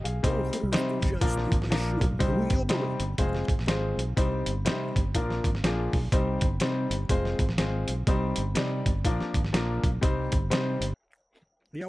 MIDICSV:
0, 0, Header, 1, 4, 480
1, 0, Start_track
1, 0, Tempo, 489396
1, 235, Time_signature, 4, 2, 24, 8
1, 10732, End_track
2, 0, Start_track
2, 0, Title_t, "Grand piano"
2, 0, Program_c, 0, 0
2, 39, Note_on_c, 0, 77, 66
2, 40, Note_on_c, 0, 68, 55
2, 226, Note_on_c, 0, 55, 89
2, 228, Note_on_c, 0, 60, 81
2, 233, Note_on_c, 0, 63, 85
2, 234, Note_on_c, 0, 72, 97
2, 235, Note_on_c, 0, 67, 82
2, 501, Note_off_c, 0, 68, 0
2, 501, Note_off_c, 0, 77, 0
2, 544, Note_off_c, 0, 55, 0
2, 546, Note_off_c, 0, 60, 0
2, 548, Note_off_c, 0, 63, 0
2, 549, Note_off_c, 0, 67, 0
2, 549, Note_off_c, 0, 72, 0
2, 706, Note_on_c, 0, 55, 85
2, 707, Note_on_c, 0, 60, 85
2, 707, Note_on_c, 0, 63, 85
2, 712, Note_on_c, 0, 72, 96
2, 716, Note_on_c, 0, 67, 84
2, 1025, Note_off_c, 0, 55, 0
2, 1026, Note_off_c, 0, 60, 0
2, 1026, Note_off_c, 0, 63, 0
2, 1028, Note_off_c, 0, 72, 0
2, 1031, Note_off_c, 0, 67, 0
2, 1187, Note_on_c, 0, 53, 89
2, 1189, Note_on_c, 0, 62, 81
2, 1191, Note_on_c, 0, 58, 80
2, 1195, Note_on_c, 0, 65, 82
2, 1196, Note_on_c, 0, 70, 94
2, 1507, Note_off_c, 0, 53, 0
2, 1508, Note_off_c, 0, 62, 0
2, 1509, Note_off_c, 0, 58, 0
2, 1511, Note_off_c, 0, 65, 0
2, 1511, Note_off_c, 0, 70, 0
2, 1671, Note_on_c, 0, 53, 81
2, 1675, Note_on_c, 0, 58, 73
2, 1676, Note_on_c, 0, 62, 78
2, 1677, Note_on_c, 0, 65, 77
2, 1680, Note_on_c, 0, 70, 91
2, 1989, Note_off_c, 0, 53, 0
2, 1991, Note_off_c, 0, 58, 0
2, 1992, Note_off_c, 0, 62, 0
2, 1992, Note_off_c, 0, 65, 0
2, 1994, Note_off_c, 0, 70, 0
2, 2149, Note_on_c, 0, 55, 92
2, 2151, Note_on_c, 0, 60, 83
2, 2151, Note_on_c, 0, 63, 81
2, 2157, Note_on_c, 0, 72, 98
2, 2158, Note_on_c, 0, 67, 82
2, 2469, Note_off_c, 0, 55, 0
2, 2470, Note_off_c, 0, 60, 0
2, 2470, Note_off_c, 0, 63, 0
2, 2473, Note_off_c, 0, 72, 0
2, 2474, Note_off_c, 0, 67, 0
2, 2637, Note_on_c, 0, 55, 94
2, 2642, Note_on_c, 0, 67, 86
2, 2642, Note_on_c, 0, 72, 100
2, 2643, Note_on_c, 0, 60, 82
2, 2644, Note_on_c, 0, 63, 84
2, 2953, Note_off_c, 0, 55, 0
2, 2956, Note_off_c, 0, 67, 0
2, 2956, Note_off_c, 0, 72, 0
2, 2957, Note_off_c, 0, 60, 0
2, 2957, Note_off_c, 0, 63, 0
2, 3121, Note_on_c, 0, 56, 92
2, 3125, Note_on_c, 0, 60, 84
2, 3126, Note_on_c, 0, 65, 79
2, 3128, Note_on_c, 0, 72, 94
2, 3131, Note_on_c, 0, 68, 84
2, 3436, Note_off_c, 0, 56, 0
2, 3438, Note_off_c, 0, 60, 0
2, 3438, Note_off_c, 0, 65, 0
2, 3439, Note_off_c, 0, 72, 0
2, 3441, Note_off_c, 0, 68, 0
2, 3599, Note_on_c, 0, 56, 79
2, 3601, Note_on_c, 0, 60, 73
2, 3603, Note_on_c, 0, 65, 74
2, 3605, Note_on_c, 0, 68, 77
2, 3609, Note_on_c, 0, 72, 96
2, 3915, Note_off_c, 0, 56, 0
2, 3916, Note_off_c, 0, 60, 0
2, 3917, Note_off_c, 0, 65, 0
2, 3918, Note_off_c, 0, 68, 0
2, 3920, Note_off_c, 0, 72, 0
2, 4085, Note_on_c, 0, 60, 77
2, 4087, Note_on_c, 0, 55, 94
2, 4087, Note_on_c, 0, 67, 82
2, 4092, Note_on_c, 0, 63, 79
2, 4097, Note_on_c, 0, 72, 94
2, 4398, Note_off_c, 0, 60, 0
2, 4399, Note_off_c, 0, 55, 0
2, 4399, Note_off_c, 0, 67, 0
2, 4402, Note_off_c, 0, 63, 0
2, 4404, Note_off_c, 0, 72, 0
2, 4559, Note_on_c, 0, 55, 85
2, 4563, Note_on_c, 0, 60, 78
2, 4563, Note_on_c, 0, 63, 81
2, 4567, Note_on_c, 0, 67, 79
2, 4572, Note_on_c, 0, 72, 100
2, 4875, Note_off_c, 0, 55, 0
2, 4877, Note_off_c, 0, 60, 0
2, 4877, Note_off_c, 0, 63, 0
2, 4879, Note_off_c, 0, 67, 0
2, 4882, Note_off_c, 0, 72, 0
2, 5052, Note_on_c, 0, 65, 83
2, 5053, Note_on_c, 0, 53, 87
2, 5053, Note_on_c, 0, 62, 78
2, 5056, Note_on_c, 0, 58, 75
2, 5058, Note_on_c, 0, 70, 94
2, 5361, Note_off_c, 0, 65, 0
2, 5362, Note_off_c, 0, 53, 0
2, 5362, Note_off_c, 0, 62, 0
2, 5364, Note_off_c, 0, 58, 0
2, 5365, Note_off_c, 0, 70, 0
2, 5527, Note_on_c, 0, 53, 83
2, 5531, Note_on_c, 0, 58, 68
2, 5538, Note_on_c, 0, 62, 73
2, 5540, Note_on_c, 0, 65, 74
2, 5542, Note_on_c, 0, 68, 81
2, 5839, Note_off_c, 0, 53, 0
2, 5841, Note_off_c, 0, 58, 0
2, 5844, Note_off_c, 0, 62, 0
2, 5845, Note_off_c, 0, 65, 0
2, 5846, Note_off_c, 0, 68, 0
2, 6007, Note_on_c, 0, 60, 79
2, 6009, Note_on_c, 0, 55, 90
2, 6014, Note_on_c, 0, 63, 82
2, 6015, Note_on_c, 0, 72, 97
2, 6019, Note_on_c, 0, 67, 80
2, 6318, Note_off_c, 0, 60, 0
2, 6319, Note_off_c, 0, 55, 0
2, 6322, Note_off_c, 0, 63, 0
2, 6322, Note_off_c, 0, 72, 0
2, 6324, Note_off_c, 0, 67, 0
2, 6481, Note_on_c, 0, 60, 81
2, 6483, Note_on_c, 0, 55, 84
2, 6488, Note_on_c, 0, 63, 80
2, 6490, Note_on_c, 0, 67, 75
2, 6490, Note_on_c, 0, 72, 93
2, 6795, Note_off_c, 0, 60, 0
2, 6796, Note_off_c, 0, 55, 0
2, 6798, Note_off_c, 0, 63, 0
2, 6799, Note_off_c, 0, 67, 0
2, 6799, Note_off_c, 0, 72, 0
2, 6962, Note_on_c, 0, 60, 77
2, 6963, Note_on_c, 0, 56, 84
2, 6964, Note_on_c, 0, 68, 77
2, 6966, Note_on_c, 0, 65, 77
2, 6970, Note_on_c, 0, 72, 101
2, 7275, Note_off_c, 0, 56, 0
2, 7275, Note_off_c, 0, 60, 0
2, 7276, Note_off_c, 0, 68, 0
2, 7277, Note_off_c, 0, 65, 0
2, 7279, Note_off_c, 0, 72, 0
2, 7440, Note_on_c, 0, 56, 78
2, 7440, Note_on_c, 0, 68, 73
2, 7442, Note_on_c, 0, 60, 76
2, 7446, Note_on_c, 0, 65, 73
2, 7449, Note_on_c, 0, 72, 86
2, 7753, Note_off_c, 0, 56, 0
2, 7753, Note_off_c, 0, 68, 0
2, 7755, Note_off_c, 0, 60, 0
2, 7756, Note_off_c, 0, 65, 0
2, 7758, Note_off_c, 0, 72, 0
2, 7917, Note_on_c, 0, 60, 82
2, 7918, Note_on_c, 0, 55, 94
2, 7921, Note_on_c, 0, 63, 85
2, 7926, Note_on_c, 0, 67, 82
2, 7929, Note_on_c, 0, 72, 97
2, 8231, Note_off_c, 0, 60, 0
2, 8232, Note_off_c, 0, 55, 0
2, 8233, Note_off_c, 0, 63, 0
2, 8236, Note_off_c, 0, 67, 0
2, 8237, Note_off_c, 0, 72, 0
2, 8385, Note_on_c, 0, 55, 88
2, 8391, Note_on_c, 0, 63, 79
2, 8393, Note_on_c, 0, 60, 79
2, 8393, Note_on_c, 0, 67, 80
2, 8393, Note_on_c, 0, 74, 99
2, 8704, Note_off_c, 0, 55, 0
2, 8708, Note_off_c, 0, 60, 0
2, 8708, Note_off_c, 0, 63, 0
2, 8708, Note_off_c, 0, 67, 0
2, 8708, Note_off_c, 0, 74, 0
2, 8876, Note_on_c, 0, 65, 80
2, 8877, Note_on_c, 0, 53, 84
2, 8879, Note_on_c, 0, 58, 73
2, 8881, Note_on_c, 0, 62, 84
2, 8886, Note_on_c, 0, 70, 94
2, 9190, Note_off_c, 0, 53, 0
2, 9190, Note_off_c, 0, 65, 0
2, 9191, Note_off_c, 0, 58, 0
2, 9192, Note_off_c, 0, 62, 0
2, 9194, Note_off_c, 0, 70, 0
2, 9344, Note_on_c, 0, 53, 77
2, 9346, Note_on_c, 0, 62, 81
2, 9347, Note_on_c, 0, 58, 78
2, 9350, Note_on_c, 0, 70, 85
2, 9351, Note_on_c, 0, 65, 78
2, 9663, Note_off_c, 0, 53, 0
2, 9664, Note_off_c, 0, 58, 0
2, 9664, Note_off_c, 0, 62, 0
2, 9665, Note_off_c, 0, 70, 0
2, 9666, Note_off_c, 0, 65, 0
2, 9821, Note_on_c, 0, 55, 89
2, 9824, Note_on_c, 0, 60, 80
2, 9828, Note_on_c, 0, 63, 80
2, 9832, Note_on_c, 0, 72, 100
2, 9835, Note_on_c, 0, 67, 79
2, 10140, Note_off_c, 0, 55, 0
2, 10142, Note_off_c, 0, 60, 0
2, 10144, Note_off_c, 0, 63, 0
2, 10146, Note_off_c, 0, 72, 0
2, 10147, Note_off_c, 0, 67, 0
2, 10301, Note_on_c, 0, 55, 86
2, 10301, Note_on_c, 0, 60, 84
2, 10306, Note_on_c, 0, 63, 82
2, 10309, Note_on_c, 0, 72, 101
2, 10310, Note_on_c, 0, 67, 79
2, 10620, Note_off_c, 0, 55, 0
2, 10620, Note_off_c, 0, 60, 0
2, 10622, Note_off_c, 0, 63, 0
2, 10623, Note_off_c, 0, 72, 0
2, 10624, Note_off_c, 0, 67, 0
2, 10732, End_track
3, 0, Start_track
3, 0, Title_t, "Fingered electric bass"
3, 0, Program_c, 1, 33
3, 47, Note_on_c, 1, 35, 88
3, 204, Note_off_c, 1, 35, 0
3, 238, Note_on_c, 1, 36, 96
3, 482, Note_off_c, 1, 36, 0
3, 621, Note_on_c, 1, 36, 93
3, 706, Note_on_c, 1, 48, 98
3, 720, Note_off_c, 1, 36, 0
3, 955, Note_off_c, 1, 48, 0
3, 1007, Note_on_c, 1, 31, 80
3, 1166, Note_off_c, 1, 31, 0
3, 1190, Note_on_c, 1, 34, 100
3, 1439, Note_off_c, 1, 34, 0
3, 1492, Note_on_c, 1, 32, 101
3, 1679, Note_off_c, 1, 32, 0
3, 1679, Note_on_c, 1, 34, 101
3, 1924, Note_off_c, 1, 34, 0
3, 1979, Note_on_c, 1, 35, 95
3, 2134, Note_off_c, 1, 35, 0
3, 2165, Note_on_c, 1, 36, 114
3, 2408, Note_off_c, 1, 36, 0
3, 2459, Note_on_c, 1, 31, 92
3, 2615, Note_off_c, 1, 31, 0
3, 2649, Note_on_c, 1, 48, 102
3, 2891, Note_off_c, 1, 48, 0
3, 2944, Note_on_c, 1, 31, 94
3, 3098, Note_off_c, 1, 31, 0
3, 3123, Note_on_c, 1, 29, 102
3, 3368, Note_off_c, 1, 29, 0
3, 3418, Note_on_c, 1, 32, 88
3, 3496, Note_off_c, 1, 32, 0
3, 3509, Note_on_c, 1, 34, 89
3, 3588, Note_off_c, 1, 34, 0
3, 3605, Note_on_c, 1, 32, 99
3, 3849, Note_off_c, 1, 32, 0
3, 3896, Note_on_c, 1, 35, 90
3, 4053, Note_off_c, 1, 35, 0
3, 4091, Note_on_c, 1, 36, 110
3, 4333, Note_off_c, 1, 36, 0
3, 4382, Note_on_c, 1, 31, 97
3, 4560, Note_on_c, 1, 48, 99
3, 4574, Note_off_c, 1, 31, 0
3, 4806, Note_off_c, 1, 48, 0
3, 4868, Note_on_c, 1, 31, 79
3, 5021, Note_off_c, 1, 31, 0
3, 5047, Note_on_c, 1, 34, 98
3, 5290, Note_off_c, 1, 34, 0
3, 5338, Note_on_c, 1, 32, 91
3, 5494, Note_off_c, 1, 32, 0
3, 5528, Note_on_c, 1, 34, 100
3, 5771, Note_off_c, 1, 34, 0
3, 5821, Note_on_c, 1, 35, 92
3, 5976, Note_off_c, 1, 35, 0
3, 6004, Note_on_c, 1, 36, 92
3, 6248, Note_off_c, 1, 36, 0
3, 6295, Note_on_c, 1, 31, 93
3, 6452, Note_off_c, 1, 31, 0
3, 6484, Note_on_c, 1, 48, 97
3, 6728, Note_off_c, 1, 48, 0
3, 6773, Note_on_c, 1, 31, 91
3, 6931, Note_off_c, 1, 31, 0
3, 6956, Note_on_c, 1, 29, 103
3, 7202, Note_off_c, 1, 29, 0
3, 7249, Note_on_c, 1, 32, 90
3, 7330, Note_off_c, 1, 32, 0
3, 7346, Note_on_c, 1, 34, 98
3, 7425, Note_off_c, 1, 34, 0
3, 7442, Note_on_c, 1, 32, 109
3, 7686, Note_off_c, 1, 32, 0
3, 7734, Note_on_c, 1, 35, 90
3, 7891, Note_off_c, 1, 35, 0
3, 7914, Note_on_c, 1, 36, 112
3, 8160, Note_off_c, 1, 36, 0
3, 8217, Note_on_c, 1, 31, 98
3, 8372, Note_off_c, 1, 31, 0
3, 8402, Note_on_c, 1, 48, 91
3, 8644, Note_off_c, 1, 48, 0
3, 8693, Note_on_c, 1, 31, 96
3, 8848, Note_off_c, 1, 31, 0
3, 8872, Note_on_c, 1, 34, 99
3, 8996, Note_off_c, 1, 34, 0
3, 9165, Note_on_c, 1, 32, 99
3, 9324, Note_off_c, 1, 32, 0
3, 9353, Note_on_c, 1, 34, 109
3, 9598, Note_off_c, 1, 34, 0
3, 9650, Note_on_c, 1, 35, 88
3, 9806, Note_off_c, 1, 35, 0
3, 9835, Note_on_c, 1, 36, 109
3, 10078, Note_off_c, 1, 36, 0
3, 10128, Note_on_c, 1, 31, 100
3, 10284, Note_off_c, 1, 31, 0
3, 10310, Note_on_c, 1, 48, 107
3, 10555, Note_off_c, 1, 48, 0
3, 10600, Note_on_c, 1, 31, 84
3, 10732, Note_off_c, 1, 31, 0
3, 10732, End_track
4, 0, Start_track
4, 0, Title_t, "Drums"
4, 52, Note_on_c, 9, 42, 71
4, 150, Note_off_c, 9, 42, 0
4, 233, Note_on_c, 9, 36, 109
4, 236, Note_on_c, 9, 42, 108
4, 331, Note_off_c, 9, 36, 0
4, 334, Note_off_c, 9, 42, 0
4, 519, Note_on_c, 9, 42, 85
4, 618, Note_off_c, 9, 42, 0
4, 712, Note_on_c, 9, 42, 92
4, 728, Note_on_c, 9, 38, 108
4, 811, Note_off_c, 9, 42, 0
4, 826, Note_off_c, 9, 38, 0
4, 1004, Note_on_c, 9, 42, 76
4, 1009, Note_on_c, 9, 36, 91
4, 1102, Note_off_c, 9, 42, 0
4, 1107, Note_off_c, 9, 36, 0
4, 1191, Note_on_c, 9, 42, 104
4, 1192, Note_on_c, 9, 36, 100
4, 1289, Note_off_c, 9, 42, 0
4, 1290, Note_off_c, 9, 36, 0
4, 1348, Note_on_c, 9, 38, 35
4, 1446, Note_off_c, 9, 38, 0
4, 1488, Note_on_c, 9, 36, 97
4, 1495, Note_on_c, 9, 42, 68
4, 1587, Note_off_c, 9, 36, 0
4, 1589, Note_on_c, 9, 38, 36
4, 1593, Note_off_c, 9, 42, 0
4, 1685, Note_off_c, 9, 38, 0
4, 1685, Note_on_c, 9, 38, 127
4, 1687, Note_on_c, 9, 42, 100
4, 1783, Note_off_c, 9, 38, 0
4, 1785, Note_off_c, 9, 42, 0
4, 1974, Note_on_c, 9, 36, 91
4, 1978, Note_on_c, 9, 42, 76
4, 2072, Note_off_c, 9, 36, 0
4, 2077, Note_off_c, 9, 42, 0
4, 2161, Note_on_c, 9, 36, 116
4, 2163, Note_on_c, 9, 42, 100
4, 2259, Note_off_c, 9, 36, 0
4, 2261, Note_off_c, 9, 42, 0
4, 2452, Note_on_c, 9, 42, 86
4, 2458, Note_on_c, 9, 36, 102
4, 2550, Note_off_c, 9, 42, 0
4, 2556, Note_off_c, 9, 36, 0
4, 2639, Note_on_c, 9, 42, 94
4, 2655, Note_on_c, 9, 38, 106
4, 2737, Note_off_c, 9, 42, 0
4, 2753, Note_off_c, 9, 38, 0
4, 2939, Note_on_c, 9, 42, 82
4, 3037, Note_off_c, 9, 42, 0
4, 3121, Note_on_c, 9, 42, 100
4, 3122, Note_on_c, 9, 36, 93
4, 3219, Note_off_c, 9, 42, 0
4, 3220, Note_off_c, 9, 36, 0
4, 3281, Note_on_c, 9, 38, 36
4, 3379, Note_off_c, 9, 38, 0
4, 3418, Note_on_c, 9, 36, 96
4, 3426, Note_on_c, 9, 42, 69
4, 3516, Note_off_c, 9, 36, 0
4, 3522, Note_on_c, 9, 38, 35
4, 3524, Note_off_c, 9, 42, 0
4, 3612, Note_off_c, 9, 38, 0
4, 3612, Note_on_c, 9, 38, 127
4, 3613, Note_on_c, 9, 42, 95
4, 3710, Note_off_c, 9, 38, 0
4, 3712, Note_off_c, 9, 42, 0
4, 3913, Note_on_c, 9, 42, 72
4, 4011, Note_off_c, 9, 42, 0
4, 4092, Note_on_c, 9, 36, 111
4, 4096, Note_on_c, 9, 42, 99
4, 4190, Note_off_c, 9, 36, 0
4, 4194, Note_off_c, 9, 42, 0
4, 4378, Note_on_c, 9, 42, 83
4, 4476, Note_off_c, 9, 42, 0
4, 4568, Note_on_c, 9, 42, 93
4, 4584, Note_on_c, 9, 38, 115
4, 4666, Note_off_c, 9, 42, 0
4, 4682, Note_off_c, 9, 38, 0
4, 4865, Note_on_c, 9, 36, 89
4, 4869, Note_on_c, 9, 42, 79
4, 4963, Note_off_c, 9, 36, 0
4, 4967, Note_off_c, 9, 42, 0
4, 5047, Note_on_c, 9, 36, 90
4, 5048, Note_on_c, 9, 42, 105
4, 5145, Note_off_c, 9, 36, 0
4, 5147, Note_off_c, 9, 42, 0
4, 5203, Note_on_c, 9, 38, 37
4, 5301, Note_off_c, 9, 38, 0
4, 5338, Note_on_c, 9, 36, 88
4, 5343, Note_on_c, 9, 42, 71
4, 5436, Note_off_c, 9, 36, 0
4, 5441, Note_off_c, 9, 42, 0
4, 5442, Note_on_c, 9, 38, 36
4, 5533, Note_off_c, 9, 38, 0
4, 5533, Note_on_c, 9, 38, 123
4, 5534, Note_on_c, 9, 42, 94
4, 5631, Note_off_c, 9, 38, 0
4, 5632, Note_off_c, 9, 42, 0
4, 5819, Note_on_c, 9, 36, 92
4, 5824, Note_on_c, 9, 46, 50
4, 5918, Note_off_c, 9, 36, 0
4, 5922, Note_off_c, 9, 46, 0
4, 6005, Note_on_c, 9, 36, 116
4, 6007, Note_on_c, 9, 42, 103
4, 6103, Note_off_c, 9, 36, 0
4, 6105, Note_off_c, 9, 42, 0
4, 6288, Note_on_c, 9, 42, 82
4, 6297, Note_on_c, 9, 36, 99
4, 6386, Note_off_c, 9, 42, 0
4, 6395, Note_off_c, 9, 36, 0
4, 6473, Note_on_c, 9, 42, 91
4, 6489, Note_on_c, 9, 38, 115
4, 6571, Note_off_c, 9, 42, 0
4, 6587, Note_off_c, 9, 38, 0
4, 6778, Note_on_c, 9, 42, 81
4, 6876, Note_off_c, 9, 42, 0
4, 6958, Note_on_c, 9, 36, 101
4, 6958, Note_on_c, 9, 42, 104
4, 7056, Note_off_c, 9, 36, 0
4, 7056, Note_off_c, 9, 42, 0
4, 7114, Note_on_c, 9, 38, 36
4, 7212, Note_off_c, 9, 38, 0
4, 7248, Note_on_c, 9, 36, 95
4, 7253, Note_on_c, 9, 42, 72
4, 7344, Note_on_c, 9, 38, 36
4, 7346, Note_off_c, 9, 36, 0
4, 7351, Note_off_c, 9, 42, 0
4, 7435, Note_off_c, 9, 38, 0
4, 7435, Note_on_c, 9, 38, 124
4, 7437, Note_on_c, 9, 42, 95
4, 7534, Note_off_c, 9, 38, 0
4, 7535, Note_off_c, 9, 42, 0
4, 7726, Note_on_c, 9, 42, 70
4, 7824, Note_off_c, 9, 42, 0
4, 7915, Note_on_c, 9, 36, 108
4, 7915, Note_on_c, 9, 42, 100
4, 8013, Note_off_c, 9, 36, 0
4, 8013, Note_off_c, 9, 42, 0
4, 8197, Note_on_c, 9, 42, 87
4, 8295, Note_off_c, 9, 42, 0
4, 8390, Note_on_c, 9, 42, 90
4, 8405, Note_on_c, 9, 38, 116
4, 8488, Note_off_c, 9, 42, 0
4, 8503, Note_off_c, 9, 38, 0
4, 8690, Note_on_c, 9, 36, 88
4, 8691, Note_on_c, 9, 42, 83
4, 8788, Note_off_c, 9, 36, 0
4, 8789, Note_off_c, 9, 42, 0
4, 8872, Note_on_c, 9, 36, 97
4, 8875, Note_on_c, 9, 42, 106
4, 8971, Note_off_c, 9, 36, 0
4, 8973, Note_off_c, 9, 42, 0
4, 9028, Note_on_c, 9, 38, 36
4, 9126, Note_off_c, 9, 38, 0
4, 9164, Note_on_c, 9, 36, 92
4, 9170, Note_on_c, 9, 42, 69
4, 9262, Note_off_c, 9, 36, 0
4, 9264, Note_on_c, 9, 38, 36
4, 9268, Note_off_c, 9, 42, 0
4, 9358, Note_off_c, 9, 38, 0
4, 9358, Note_on_c, 9, 38, 127
4, 9359, Note_on_c, 9, 42, 98
4, 9456, Note_off_c, 9, 38, 0
4, 9457, Note_off_c, 9, 42, 0
4, 9647, Note_on_c, 9, 36, 100
4, 9651, Note_on_c, 9, 42, 70
4, 9745, Note_off_c, 9, 36, 0
4, 9749, Note_off_c, 9, 42, 0
4, 9835, Note_on_c, 9, 42, 95
4, 9836, Note_on_c, 9, 36, 114
4, 9933, Note_off_c, 9, 42, 0
4, 9934, Note_off_c, 9, 36, 0
4, 10121, Note_on_c, 9, 42, 91
4, 10128, Note_on_c, 9, 36, 98
4, 10219, Note_off_c, 9, 42, 0
4, 10226, Note_off_c, 9, 36, 0
4, 10313, Note_on_c, 9, 42, 97
4, 10328, Note_on_c, 9, 38, 121
4, 10411, Note_off_c, 9, 42, 0
4, 10426, Note_off_c, 9, 38, 0
4, 10609, Note_on_c, 9, 42, 78
4, 10707, Note_off_c, 9, 42, 0
4, 10732, End_track
0, 0, End_of_file